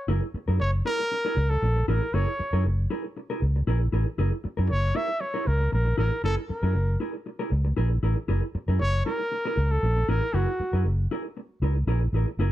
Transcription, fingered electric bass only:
0.09 F#1
0.34 muted fingered electric bass stroke
0.48 F#2
0.60 F#1
1.37 C#2
1.62 A#1
1.88 A1
2.14 F#1
2.40 muted fingered electric bass stroke
2.53 F#2
2.65 F#1
3.42 C#2
3.67 A#1
3.93 A1
4.19 F#1
4.45 muted fingered electric bass stroke
4.59 F#2
4.71 F#1
5.47 C#2
5.73 A#1
5.98 A1
6.24 F#1
6.50 muted fingered electric bass stroke
6.63 F#2
6.75 F#1
7.52 C#2
7.78 A#1
8.03 A1
8.29 F#1
8.55 muted fingered electric bass stroke
8.68 F#2
8.81 F#1
9.57 C#2
9.83 A#1
10.08 A1
10.34 F#1
10.60 muted fingered electric bass stroke
10.73 F#2
10.85 F#1
11.62 C#2
11.87 A#1
12.13 A1
12.39 F#1

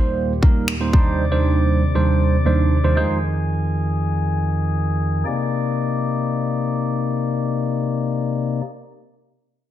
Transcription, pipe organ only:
Already playing: D#2 A#2 G3
0.93 C3 D5
2.97 F2 D#3 G#4
5.26 C3 A#3 D#4 D5

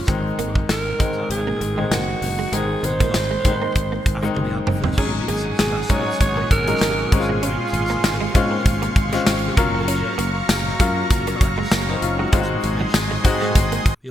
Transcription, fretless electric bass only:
0.08 G#1
0.39 G#1
0.69 G#1
1.00 G#2
1.30 G#1
1.61 G#1
1.91 F#1
2.22 F#1
2.52 G#1
2.83 G#1
3.14 G#1
3.45 G#2
3.76 G#1
4.06 G#1
4.37 F#1
4.67 F#1
4.98 G#1
5.29 G#1
5.60 G#1
5.90 G#2
6.21 G#1
6.51 G#1
6.81 G#1
7.12 G#1
7.73 G#1
8.04 G#1
8.35 G#2
8.66 G#1
8.96 G#1
9.27 G#1
9.57 F#1
10.19 F#1
10.49 F#1
10.80 F#2
11.11 F#1
11.41 F#1
11.72 F#1
12.02 F#1
12.33 G#1
12.64 G#1
12.94 G#1
13.25 G#2
13.55 G#1
13.86 G#1

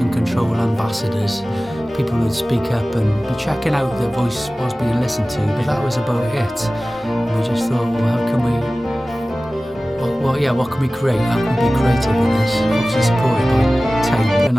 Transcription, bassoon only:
0.20 F3
0.31 G3
0.43 A3
0.54 A#3
0.77 C4
0.99 D4
1.22 A#3
1.44 C4
1.66 A#3
1.78 A3
1.89 G3
2.10 A#3
2.22 A3
2.33 G3
2.45 A#3
2.56 A3
2.79 G3
2.90 F3
3.00 G3
3.23 A3
3.45 A#3
3.68 C4
3.91 A3
4.02 A#3
4.13 C4
4.36 A3
4.47 A#3
4.58 C4
4.80 D4
5.03 D#4
5.25 D4
5.36 C4
5.48 D4
5.70 C4
5.92 D4
6.14 D#4
6.36 F4
6.48 D#4
6.58 D4
6.82 C4
7.04 D4
7.26 D#4
7.49 D4
7.61 C4
7.72 A#3
7.94 D4
8.39 A#3
8.61 D4
8.84 C4
9.07 A#3
9.29 A3
9.52 G3
9.75 G3
10.21 F3
11.13 F3
11.35 G3
11.46 A3
11.57 A#3
11.80 G3
12.03 A3
12.14 A#3
12.25 C4
12.71 D4
12.93 C4
13.05 A#3
13.16 A3
13.38 G3
13.61 F3
13.84 A3
14.06 A#3
14.17 C4
14.28 D4

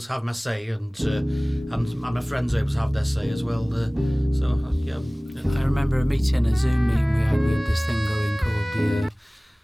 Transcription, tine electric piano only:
0.99 E3 B3 C#4 D#4 G#4
3.21 E3 B3 C#4 D#4 A#4
3.95 D#3 A#3 C4 D4 G4
5.43 D#3 A3 C4 D4 G4
7.30 E3 B3 C#4 D#4 G#4
8.78 E3 B3 C#4 D#4 G#4

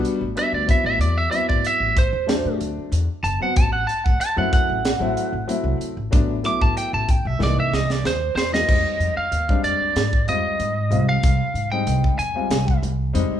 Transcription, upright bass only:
0.21 A1
0.53 D2
0.68 muted upright bass stroke
0.84 A1
0.99 E2
1.50 A1
1.64 muted upright bass stroke
1.80 A1
2.13 E2
2.45 A2
2.60 D2
2.77 muted upright bass stroke
2.92 E2
3.23 F#1
3.39 muted upright bass stroke
3.56 A1
4.06 A1
4.19 muted upright bass stroke
4.37 F#2
4.69 A1
5.00 A1
5.33 A1
5.64 C2
5.80 muted upright bass stroke
5.97 A1
6.13 A1
6.61 A1
6.76 muted upright bass stroke
6.93 A1
7.25 B1
7.40 C2
7.57 C3
7.72 C2
8.04 D#2
8.35 E2
8.68 F2
8.99 F2
9.17 muted upright bass stroke
9.32 D#2
9.64 F2
9.80 muted upright bass stroke
9.96 G#2
10.28 F2
10.60 G#2
10.91 C2
11.23 C2
11.54 G#2
11.87 C2
12.18 F2
12.50 C2
12.82 C2
13.15 F2
13.30 muted upright bass stroke

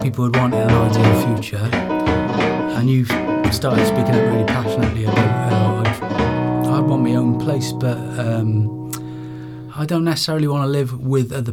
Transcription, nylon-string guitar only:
0.00 muted nylon-string guitar stroke
0.51 G3 C4 E4 A4
0.69 B2 D#3 F#3 B3 D#4 B4
0.89 D#3 F#3 B3 D#4 B4
0.94 D#3 F#3 B3 D#4 B4
0.98 D#3 F#3 B3 D#4 B4
1.03 B2 D#3 F#3 B3 D#4 B4
1.21 F#3 B3 D#4 B4
1.37 muted nylon-string guitar stroke
1.72 F#3 B3 D#4 B4
1.89 F#3 B3 D#4 B4
2.06 B2 D#3 F#3 B3 D#4 B4
2.28 D#3 F#3 B3 D#4 B4
2.32 D#3 F#3 B3 D#4 B4
2.37 D#3 F#3 B3 D#4 B4
2.41 B2 D#3 F#3 B3 D#4 B4
2.59 F#3 B3 D#4 B4
2.76 muted nylon-string guitar stroke
3.11 F#3 B3 D#4 B4
3.27 F#3 B3 D#4 B4
3.45 muted nylon-string guitar stroke
3.70 E3 G3 C4 E4 A4
3.75 E3 G3 C4 E4 A4
3.79 C3 E3 G3 C4 E4 A4
4.13 C3 E3 G3 C4 E4 A4
4.31 G3 C4 E4 A4
4.47 muted nylon-string guitar stroke
4.65 G3 C4 E4 A4
4.82 muted nylon-string guitar stroke
5.06 E3 F#3 B3 F#4 B4
5.11 E3 F#3 B3 F#4 B4
5.15 B2 E3 F#3 B3 F#4 B4
5.50 B2 E3 F#3 B3 F#4 B4
5.67 F#3 B3 F#4 B4
5.85 muted nylon-string guitar stroke
6.01 F#3 B3 F#4 B4
6.09 D#3 F#3 B3 D#4 B4
6.14 D#3 F#3 B3 D#4 B4
6.18 B2 D#3 F#3 B3 D#4 B4

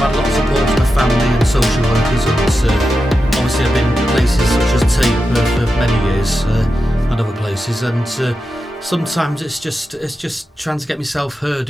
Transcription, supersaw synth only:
Already playing: A3 D#4 F4 G4 D#5
0.13 A3 D#4 F4 G4 D5
0.25 A3 D#4 F4 G4 D5
0.35 A3 D#4 F4 G4 D#5
0.56 A3 D#4 F4 G4 D#5
0.67 A3 D#4 F4 G4 D5
0.99 A3 D#4 F4 G4 D5
1.10 A3 D#4 F4 G4 D5
1.20 A3 D#4 F4 G4 D5
1.41 A3 D#4 F4 G4 D5
1.62 A3 D#4 F4 G4 D#5
1.84 A3 D#4 F4 G4 D5
1.95 A3 D#4 F4 G4 D5
2.05 A3 D#4 F4 G4 D#5
2.26 A3 D#4 F4 G4 D#5
2.38 A3 D#4 F4 G4 D5
2.47 A#3 D4 D#4
2.69 A#3 D4 D#4 G4 C5
2.80 A#3 D4 D#4 G4 C5
2.90 A#3 D4 D#4 G4 C5
3.11 A#3 D4 D#4 G4 C5
3.33 A#3 D4 D#4 G4 D5
3.54 A#3 D4 D#4 G4 C5
3.65 A#3 D4 D#4 G4 C5
3.75 A#3 D4 D#4 G4 D5
3.96 A#3 D4 D#4 G4 D5
4.08 A#3 D4 D#4 G4 C5
4.18 D4 F4 A4 C5
4.39 A#3 D4 F4 A4 C5
4.50 A#3 D4 F4 A4 C5
4.60 A#3 D4 F4 A4 C5
4.82 A#3 D4 F4 A4 C5
5.03 A#3 D4 F4 A4 D5
5.35 A#3 D4 F4 A4 D5
5.45 A#3 D4 F4 A4 F5
5.67 A#3 D4 F4 A4 D5
5.88 A3 D#4 F4 G4 D5

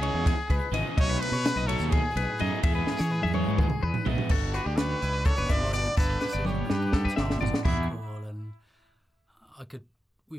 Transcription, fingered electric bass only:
0.14 E2
0.50 C#2
0.72 G#1
0.98 B1
1.32 B2
1.56 B1
1.80 D#2
2.16 B1
2.41 F#2
2.63 E2
3.00 E3
3.24 E2
3.48 G#2
3.83 E2
4.06 B1
4.30 G1
4.66 D2
5.03 C#2
5.38 F#1
5.50 G1
5.98 G1
6.34 G1
6.70 G2
7.18 G1
7.41 G1
7.65 E2

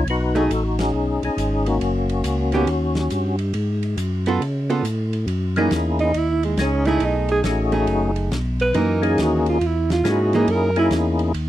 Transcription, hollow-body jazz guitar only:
0.35 A3 D#4 G#4
2.53 D#3 B3 C#4 G4
4.27 B3 F4 A4
4.70 B3 F4 A4
5.57 E3 A#3 D#4
6.87 A3 D#4 G#4
7.72 A3 D#4 G#4
8.74 E3 A#3 D#4
10.34 E3 A#3 D#4

